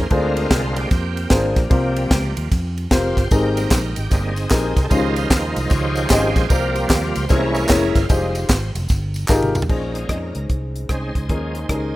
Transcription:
Already playing: C5
0.10 D2 D3 G#3 C4 D4 F4 G#4 A#4 C5, kick, ride
0.37 ride
0.51 C2, kick, snare, ride
0.76 D3 G#3 A#3 C4 G4, ride
0.91 F2, kick, snare, ride
1.17 ride
1.30 G#1 D4 F4 G#4 A#4 C5, kick, snare, ride
1.56 A#1 A#3 G4, kick, snare, ride
1.69 C2 C3 F3 G3 A#3 C4 F4 G4 A#4 C5, kick, ride
1.96 ride
2.11 C#2, kick, snare, ride
2.36 D#2 F3 G3 A#3, ride
2.52 F2, kick, snare, ride
2.78 ride
2.90 F1 C4 F4 G4 A#4 C5, kick, snare, ride
3.17 G1, kick, snare, ride
3.31 G#1 G#2 C4 D#4 G4 G#4 A#4 G5, kick, ride, tambourine
3.56 G3 A#3 C4, ride, tambourine
3.71 A#1, kick, snare, clap, ride, tambourine
3.96 G#1 G4, ride, tambourine
4.10 G1 G3 A#3 C4 D#4 G#4, kick, snare, ride, tambourine
4.36 ride, tambourine
4.50 A#1 C4 D#4 G4 G#4 A#4, kick, snare, clap, ride, tambourine
4.76 C2 G#4, kick, snare, ride, tambourine
4.84 A4
4.89 C#2 C#3 D#3 F3 G#3 C#4 D#4 F4 G4 A#4 C5, kick, ride, tambourine
5.16 ride, tambourine
5.29 D#2 D#4 F4 A#4, kick, snare, clap, ride, tambourine
5.56 C2, ride, tambourine
5.70 C#2 F4 G4 C#5, kick, snare, ride, tambourine
5.95 ride, tambourine
6.09 G#1 C4 C#4 D#4 F4 G4 G#4 D#5, kick, snare, clap, ride, tambourine
6.36 A#1, kick, snare, ride, tambourine
6.48 C2 C3 F3 G3 A#3 C4 F4 G4 A#4 C5, kick, ride, tambourine
6.75 ride, tambourine
6.90 D#2, kick, snare, clap, ride, tambourine
7.15 C#2 C5, ride, tambourine
7.29 C2 C3 E3 G#3 A#3 C#4 E4 G#4 A#4 C5 C#5, kick, snare, ride, tambourine
7.54 ride, tambourine
7.69 F1 C#4 E4 G#4 A#4 C#5, kick, snare, clap, ride, tambourine
7.95 G1 G#3 C5 F5, kick, snare, ride, tambourine
8.09 F1 G3 G#3 D#4 F4 G4 G#4 C5, kick, ride, tambourine
8.35 ride, tambourine
8.49 G#1, kick, snare, clap, ride, tambourine
8.75 F1, ride, tambourine
8.88 G1, kick, snare, ride, tambourine
9.14 ride, tambourine
9.28 G#1 D#4 F4 G4 G#4 A#4, kick, snare, clap, tambourine
9.43 high tom
9.55 C2, mid tom, tambourine
9.62 floor tom
9.69 A#1 A#2 G#3 C#4 D#4 G#4 A#4 C5, kick, crash
9.94 G#3 C4 C#4 D#4, closed hi-hat
10.09 F2 C#4 D#4 G#4 D#5, kick, cross-stick, closed hi-hat
10.35 C#2, closed hi-hat
10.49 C2, kick, cross-stick, closed hi-hat
10.76 closed hi-hat
10.89 C2 G#3 C4 C#4 D#4 G#4 C5, kick, cross-stick, closed hi-hat
11.15 C#2, kick, cross-stick, closed hi-hat
11.28 D#2 D#3 F3 G#3 A#3 C#4 D#4 G#4 A#4, kick, closed hi-hat
11.55 closed hi-hat
11.69 C#2 C#4 D#4 G4 A#4, kick, cross-stick, closed hi-hat
11.74 G#4

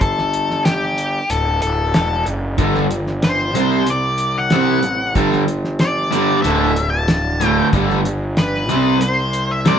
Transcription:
0.01 G1 A4, kick, closed hi-hat
0.18 snare
0.33 closed hi-hat
0.50 snare
0.65 G4, snare, closed hi-hat
0.98 closed hi-hat
1.30 D1 A4, closed hi-hat
1.62 D1 A4, closed hi-hat
1.94 E1, snare, closed hi-hat
2.26 F#1, closed hi-hat
2.58 G1 G2 D3 G3, kick, closed hi-hat
2.75 snare
2.91 closed hi-hat
3.07 snare
3.22 C5, snare, closed hi-hat
3.55 C2 C3 G3 C4, closed hi-hat
3.87 D5, closed hi-hat
4.18 closed hi-hat
4.38 F#5
4.50 C3 G3 C4, snare, closed hi-hat
4.83 A1, closed hi-hat
5.15 G1 G2 D3 G3, kick, closed hi-hat
5.32 snare
5.48 closed hi-hat
5.64 snare
5.79 D5, snare, closed hi-hat
6.11 G2 D3 G3, closed hi-hat
6.42 D1 D2 A2 D3 E5, closed hi-hat
6.76 closed hi-hat
6.90 A5
7.08 snare, closed hi-hat
7.40 D2 A2 D3, closed hi-hat
7.47 G5
7.73 G1 G2 D3 G3, kick, closed hi-hat
7.90 snare
8.05 closed hi-hat
8.37 B4, snare, closed hi-hat
8.69 C2 C3 G3 C4, closed hi-hat
9.01 C5, closed hi-hat
9.33 closed hi-hat
9.51 E5
9.65 C3 G3 C4 D5, snare, closed hi-hat

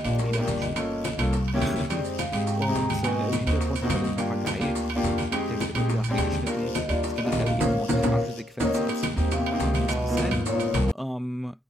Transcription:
0.04 A#1 A#3 D4 F4 G4 D5, high timbale, short guiro, maracas
0.18 A#4, high bongo, maracas
0.33 high conga, high timbale, maracas
0.39 A#3 D4 F4 G4
0.47 G1 D5, high bongo, low bongo, high conga, short guiro, maracas
0.61 D#5, high conga, high timbale, short guiro, maracas
0.75 A#3 C#4 F4 A4, high bongo, high conga, high timbale, long guiro, maracas
0.90 high bongo, high conga
1.04 high bongo, high conga, high timbale, short guiro, maracas
1.17 C2 A#3 C#4 F4 A4, high bongo, high timbale, short guiro, maracas
1.33 high bongo, long guiro, maracas
1.48 high bongo, high conga, high timbale
1.53 A#3 C#4 E4 G4
1.61 F2, high bongo, low bongo, high conga, high timbale, low timbale, short guiro, maracas
1.76 high conga, short guiro, maracas
1.89 G#3 C4 D#4 G4 D5, high bongo, high conga, high timbale, long guiro, maracas
2.04 C5, high conga, maracas
2.18 F5, high bongo, high conga, high timbale, short guiro, maracas
2.32 G#2 G#3 C4 D#4 G4, high conga, high timbale, short guiro, maracas
2.46 G5, high bongo, long guiro, maracas
2.61 A#5, high conga, high timbale
2.68 G#3 C4 D#4 G4
2.75 G#2, high bongo, low bongo, high conga, short guiro, maracas
2.89 G5, high conga, high timbale, short guiro, maracas
3.03 A#3 C4 D#4 F#4 G#5, high bongo, high conga, high timbale, maracas
3.18 D#5, high bongo, high conga
3.32 high bongo, high conga, high timbale, short guiro, maracas
3.46 D#2 A#3 C4 D#4 F#4 C5, high bongo, high timbale, short guiro, maracas
3.61 high bongo, high conga, long guiro, maracas
3.75 high bongo, high conga, high timbale, maracas
3.82 A#3 C4 D#4 F#4
3.89 G2 F5, high bongo, low bongo, high conga, high timbale, short guiro, maracas
4.04 D#5, high conga, short guiro, maracas
4.17 A#3 D4 F4 G4, high bongo, high conga, high timbale, long guiro, maracas
4.32 high conga
4.46 high bongo, high conga, high timbale, short guiro, maracas
4.60 D2 A#3 D4 F4 G4, high conga, high timbale, short guiro, maracas
4.75 high bongo, high conga, long guiro, maracas
4.89 high conga, high timbale
4.95 A#3 D4 F4 G4
5.03 F2, high bongo, low bongo, high conga, short guiro, maracas
5.18 high conga, high timbale, short guiro, maracas
5.31 G#3 C4 D#4 G4, high bongo, high conga, high timbale, long guiro, maracas
5.46 high bongo, high conga
5.60 high bongo, high conga, high timbale, short guiro, maracas
5.74 A#1 G#3 C4 D#4 G4, high bongo, high timbale, short guiro, maracas
5.89 high bongo, high conga, long guiro, maracas
6.04 high bongo, high conga, high timbale, maracas
6.10 G#3 C4 D4 G4
6.18 D#2, high bongo, low bongo, high conga, high timbale, low timbale, short guiro, maracas
6.32 high conga, short guiro, maracas
6.46 G3 A#3 D4 F4 A#4, high bongo, high conga, high timbale, long guiro, maracas
6.61 C5, high conga
6.75 D#5, high bongo, high conga, high timbale, short guiro, maracas
6.88 D#2 G3 A#3 D4 F4 D5, high conga, high timbale, short guiro, maracas
7.03 high bongo, high conga, long guiro, maracas
7.18 D#5, high conga, high timbale
7.24 G3 A#3 D4 F4
7.32 A#1, high bongo, low bongo, high conga, low timbale, short guiro, maracas
7.46 F5, high conga, high timbale, short guiro, maracas
7.60 A#1 A#3 C#4 F4 A#4 C#5 F5, low bongo, high conga, high timbale, long guiro, maracas
7.88 A#1 A#3 C#4 F4 A#4 C#5 F5, low bongo, high conga, high timbale, long guiro, maracas
8.02 A#1 A#3 C#4 F4 A#4 C#5 F5, low bongo, high conga, high timbale, long guiro, maracas
8.60 D#2 A#3 C#4 D#4 A#4 C#5 D#5, low bongo, high conga, high timbale, long guiro, maracas
8.74 A#3 C4 D#4 G4, high bongo, high conga, long guiro, maracas
8.89 high bongo, high conga, high timbale, maracas
9.03 high bongo, high conga, high timbale, short guiro, maracas
9.16 D#2 G#2 A#3 C4 D#4 G4 C5, high bongo, short guiro, maracas
9.31 C3 F5, high bongo, high conga, high timbale, maracas
9.38 A#3 C4 D#4 G4
9.46 high bongo, high conga, high timbale
9.52 A#3 C4 D#4 G4
9.60 C#2, high bongo, low bongo, high conga, low timbale, short guiro, maracas
9.74 high conga, high timbale, short guiro, maracas
9.88 B2 D#5, high bongo, high conga, high timbale, long guiro, maracas
10.03 high bongo, high conga
10.09 A#3 B3 D#4 F4
10.17 high bongo, high conga, high timbale, short guiro, maracas
10.31 G#1, high bongo, high conga, low conga, high timbale, short guiro, maracas
10.45 A#2 C#5, high bongo, high conga, long guiro, maracas
10.52 A#3 B3 D#4 F4
10.60 high conga, high timbale, maracas
10.74 C2 F2 A#4, high bongo, low bongo, high conga, high timbale, short guiro, maracas
10.88 A#3 B3, high conga

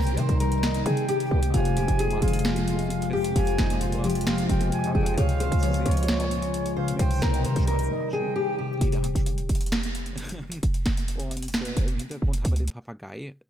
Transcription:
Already playing: C2 C3 G3 C4 D#4 A#4 G5
0.07 closed hi-hat
0.17 C3 D#3 C5, closed hi-hat
0.29 C2, closed hi-hat
0.40 G3 A#4, closed hi-hat, open hi-hat
0.52 closed hi-hat
0.63 D#5, finger snap, snare, closed hi-hat
0.74 closed hi-hat
0.86 C3 C4 G#4 G5, closed hi-hat
0.97 closed hi-hat
1.08 G4, closed hi-hat
1.20 closed hi-hat
1.31 C2 C3 G4
1.43 closed hi-hat
1.54 F1 F2 G#3 F4 G#5, closed hi-hat
1.65 closed hi-hat
1.77 D#1 G#3 G4, closed hi-hat
1.88 F1, closed hi-hat
1.99 C3 G#4, closed hi-hat
2.11 D#1, closed hi-hat
2.22 F1 F3 G#4 F5, closed hi-hat
2.28 closed hi-hat
2.33 closed hi-hat
2.39 closed hi-hat
2.45 finger snap, snare, closed hi-hat
2.56 closed hi-hat
2.68 G#3, closed hi-hat
2.79 closed hi-hat
2.90 closed hi-hat
3.02 closed hi-hat
3.13 F2 G4 G5
3.24 closed hi-hat
3.36 F1 F2 F4 G#5, closed hi-hat
3.47 closed hi-hat
3.58 F1 G#3 D#4, finger snap, snare, closed hi-hat
3.70 closed hi-hat
3.81 C3 F4, closed hi-hat
3.92 closed hi-hat
4.04 F3 G4, closed hi-hat
4.10 closed hi-hat
4.15 closed hi-hat
4.21 closed hi-hat
4.27 F5, finger snap, snare, closed hi-hat
4.38 closed hi-hat
4.49 F1 G#3 G5, closed hi-hat
4.61 closed hi-hat
4.72 G#5, closed hi-hat
4.84 closed hi-hat
4.95 F1 F2 G#4 G5
5.06 closed hi-hat
5.17 C#2 C#3 F4 C#5 F5, closed hi-hat
5.29 closed hi-hat
5.40 C#4 C5, closed hi-hat
5.52 C#2, closed hi-hat
5.63 F3 C#5, closed hi-hat
5.74 closed hi-hat
5.85 C#2 G#3 C#5, closed hi-hat
5.91 closed hi-hat
5.97 closed hi-hat
6.03 closed hi-hat
6.08 finger snap, snare, closed hi-hat
6.20 closed hi-hat
6.31 C#4, closed hi-hat
6.42 closed hi-hat
6.54 closed hi-hat
6.66 closed hi-hat
6.76 C#3 C5 F5
6.88 closed hi-hat
6.99 C2 C3 G3 D#4 C5 G5, closed hi-hat
7.11 closed hi-hat
7.22 C2 C4 A#4, finger snap, snare, closed hi-hat
7.34 closed hi-hat
7.45 C3 D#3 C5, closed hi-hat
7.56 C2, closed hi-hat
7.67 G3 A#4, closed hi-hat, open hi-hat
7.79 closed hi-hat
7.90 D#5
8.13 C4 G#4 G5
8.36 G4
8.58 C3 G4
8.81 F1, closed hi-hat
8.92 closed hi-hat
9.04 D#1, closed hi-hat
9.15 F1, closed hi-hat
9.26 closed hi-hat
9.38 D#1, closed hi-hat
9.49 F1, closed hi-hat
9.55 closed hi-hat
9.61 closed hi-hat
9.66 closed hi-hat
9.72 finger snap, snare, closed hi-hat
9.83 closed hi-hat
9.95 closed hi-hat
10.06 closed hi-hat
10.18 closed hi-hat
10.29 closed hi-hat
10.52 closed hi-hat
10.63 F1, closed hi-hat
10.74 closed hi-hat
10.86 F1, finger snap, snare, closed hi-hat
10.97 closed hi-hat
11.08 closed hi-hat
11.20 closed hi-hat
11.31 closed hi-hat
11.37 closed hi-hat
11.42 closed hi-hat
11.48 closed hi-hat
11.54 finger snap, snare, closed hi-hat
11.65 closed hi-hat
11.77 F1, closed hi-hat
11.88 closed hi-hat
11.99 closed hi-hat
12.11 closed hi-hat
12.22 F1
12.33 closed hi-hat
12.45 C#2, closed hi-hat
12.56 closed hi-hat

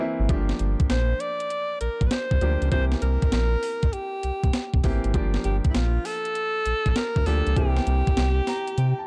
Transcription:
0.00 E3 A#3 C4 E4
0.20 G#1
0.29 G1 F3 A3 D4 G4, kick, closed hi-hat
0.36 A#3
0.49 snare
0.59 G1, closed hi-hat
0.80 kick, closed hi-hat
0.90 A#1 C5, snare, closed hi-hat
1.20 D5, closed hi-hat
1.40 closed hi-hat
1.50 closed hi-hat
1.81 A#1 A#4, closed hi-hat
2.01 A#1, kick, closed hi-hat
2.07 B4
2.11 C5, snare, closed hi-hat
2.31 C2, kick
2.41 D2 F3 A#3 D4 G4, closed hi-hat
2.62 C#2, closed hi-hat
2.71 C2 E3 A#3 C4 G4 C5, kick, closed hi-hat
2.92 snare
3.02 C2 A#4, closed hi-hat
3.22 kick, closed hi-hat
3.32 A#1, snare, closed hi-hat
3.63 open hi-hat
3.83 kick, closed hi-hat
3.93 G4, closed hi-hat
4.23 C2, closed hi-hat
4.44 C2, kick, closed hi-hat
4.53 snare, closed hi-hat
4.74 C2, kick
4.84 A1 E3 A#3 C4 G4, kick, open hi-hat
5.04 G#1, closed hi-hat
5.14 G1 F3 A#3 D4 G4, kick, closed hi-hat
5.34 snare
5.44 G1 G4, closed hi-hat
5.64 kick, closed hi-hat
5.70 E4
5.75 A#1 F4, snare, closed hi-hat
6.05 A4, open hi-hat
6.25 closed hi-hat
6.35 closed hi-hat
6.66 A#1, closed hi-hat
6.86 A#1, kick, closed hi-hat
6.96 A#4, snare, closed hi-hat
7.16 D2, kick
7.26 D2 F3 A#3 D4 G4 A4, open hi-hat
7.47 C#2, closed hi-hat
7.56 C2 E3 A#3 C4 G4, kick, closed hi-hat
7.77 snare
7.87 C2, closed hi-hat
8.07 kick, closed hi-hat
8.17 C2, snare, closed hi-hat
8.47 A#5, snare, open hi-hat
8.67 closed hi-hat
8.78 C3 G5, closed hi-hat
8.99 A5

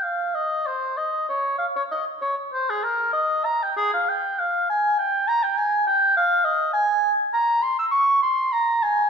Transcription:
0.03 F5
0.34 D#5
0.66 C5
0.97 D#5
1.29 C#5
1.58 F5
1.76 C#5
1.91 D#5
2.22 C#5
2.53 C5
2.70 G#4
2.83 A#4
3.13 D#5
3.45 A#5
3.63 G5
3.77 G#4
3.93 F5
4.09 G5
4.39 F5
4.70 G#5
4.99 G5
5.28 A#5
5.43 G5
5.57 G#5
5.87 G5
6.17 F5
6.44 D#5
6.73 G#5
7.33 A#5
7.63 C6
7.79 E6
7.91 C#6
8.22 C6
8.52 A#5
8.83 G#5

